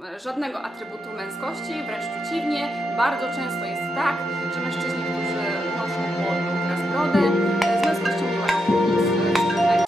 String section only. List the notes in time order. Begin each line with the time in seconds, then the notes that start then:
0.22 F3 A#3 D4 G4
3.70 E3 C4 A4
7.18 D4 G4 A#4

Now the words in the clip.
żadnego atrybutu męskości, wręcz przeciwnie. Bardzo często jest tak, że mężczyźni, którzy noszą modną teraz brodę, e, z męskością nie mają nic wspólnego.